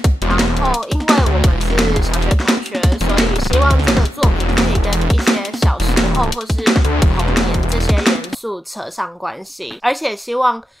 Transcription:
<<
  \new Staff \with { instrumentName = "Detuned saw bass" } { \clef bass \time 4/4 \key d \mixolydian \tempo 4 = 172 r8 e,,4. r4. d,8 | e,,2~ e,,8 r4. | r8 e,,4. d,4. r8 | e,,2~ e,,8 r4. |
r8 e,,4. r4. d,8 | e,,2~ e,,8 r4. | }
  \new DrumStaff \with { instrumentName = "Drums" } \drummode { \time 4/4 <hh bd>8 hh16 sn16 <hh sn>8 hh16 hh16 hh16 hh16 <hh bd>16 sn16 <hh sn>16 <bd sn>16 hh8 | <hh bd>8 hh16 sn16 <hh sn>8 <hh bd>16 hh16 hh16 hh16 <hh bd>16 sn16 <hh sn>16 sn16 hh16 sn16 | <hh bd>16 sn16 hh16 <hh sn>16 <hh sn>8 hh16 hh16 hh16 hh16 <hh bd>16 sn16 <hh sn>16 <hh bd sn>16 hh8 | <hh bd>8 hh16 sn16 <hh sn>8 <hh bd>16 hh16 hh16 hh16 <hh bd>16 sn16 <hh sn>16 sn16 hh16 sn16 |
<hh bd>8 hh16 sn16 <hh sn>8 hh16 hh16 hh16 hh16 <hh bd>16 sn16 <hh sn>16 <bd sn>16 hh8 | <hh bd>8 hh16 sn16 <hh sn>8 <hh bd>16 hh16 hh16 hh16 <hh bd>16 sn16 <hh sn>16 sn16 hh8 | }
>>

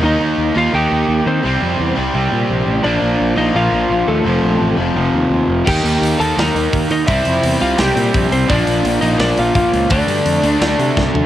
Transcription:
<<
  \new Staff \with { instrumentName = "Lead electric guitar" } { \time 4/4 \key ees \lydian \tempo 4 = 170 <ees' ees''>4. <f' f''>8 <g' g''>4. <c' c''>8~ | <c' c''>4. r2 r8 | <d' d''>4. <ees' ees''>8 <f' f''>4. <a a'>8~ | <a a'>4. r2 r8 |
<g' g''>4. <a' a''>8 <bes' bes''>4. <ees' ees''>8 | <e' e''>4. <f' f''>8 <g' g''>4. <c' c''>8 | <d' d''>4. <ees' ees''>8 <d' d''>8 <f' f''>8 <f' f''>4 | <d' d''>2.~ <d' d''>8 r8 | }
  \new Staff \with { instrumentName = "Overdriven electric guitar" } { \clef bass \time 4/4 \key ees \lydian r1 | r1 | r1 | r1 |
<ees bes ees'>4. <ees bes ees'>2~ <ees bes ees'>8 | <c g c'>4. <c g c'>2~ <c g c'>8 | <bes, f bes>4. <bes, f bes>2~ <bes, f bes>8 | <d a d'>4. <d a d'>2~ <d a d'>8 | }
  \new Staff \with { instrumentName = "Overdriven electric guitar" } { \clef bass \time 4/4 \key ees \lydian <ees bes ees'>4. <ees bes ees'>2~ <ees bes ees'>8 | <c g c'>4. <c g c'>2~ <c g c'>8 | <bes, f bes>4. <bes, f bes>2~ <bes, f bes>8 | <f, c f>4. <f, c f>2~ <f, c f>8 |
<ees bes ees'>4. <ees bes ees'>2~ <ees bes ees'>8 | <c g c'>4. <c g c'>2~ <c g c'>8 | <bes, f bes>4. <bes, f bes>2~ <bes, f bes>8 | <d a d'>4. <d a d'>2~ <d a d'>8 | }
  \new Staff \with { instrumentName = "Overdriven electric guitar" } { \clef bass \time 4/4 \key ees \lydian <ees bes ees'>2 <ees bes ees'>2 | <c g c'>2 <c g c'>2 | <bes, f bes>2 <bes, f bes>2 | <f, c f>2 <f, c f>2 |
<ees bes ees'>2 <ees bes ees'>2 | <c g c'>2 <c g c'>2 | <bes, f bes>2 <bes, f bes>2 | <d a d'>2 <d a d'>2 | }
  \new Staff \with { instrumentName = "Picked electric bass" } { \clef bass \time 4/4 \key ees \lydian ees,8 ees,8 ees,8 ees,8 ees,8 ees,8 ees,8 ees8 | c,8 f,8 e,8 c,8 c,8 bes,8 bes,,8 a,,8 | bes,,8 bes,,8 bes,,8 bes,,8 bes,,8 bes,,8 bes,,8 ees,8 | f,,8 bes,,8 a,,8 f,,8 f,,8 ees,8 ees,8 f,,8 |
ees,8 ees,8 ees,8 ees,8 ees,8 ees,8 ees,8 ees8 | c,8 f,8 e,8 c,8 c,8 bes,8 bes,,8 c,8 | bes,,8 bes,,8 bes,,8 bes,,8 bes,,8 bes,,8 bes,,8 cis,8 | d,8 g,8 f,8 d,8 d,8 c8 c,8 d,8 | }
  \new DrumStaff \with { instrumentName = "Drums" } \drummode { \time 4/4 r4 r4 r4 r4 | r4 r4 r4 r4 | r4 r4 r4 r4 | r4 r4 r4 r4 |
<cymc bd>8 hho8 hho8 hho8 <hho sn>8 hho8 <hho bd>8 hho8 | <hho bd>8 hho8 hho8 hho8 <hho sn>8 hho8 <hho bd>8 hho8 | <hho bd>8 hho8 hho8 hho8 <hho sn>8 hho8 <hho bd>8 hho8 | <hho bd>8 hho8 hho8 hho8 <hho sn>8 hho8 <bd sn>8 tomfh8 | }
>>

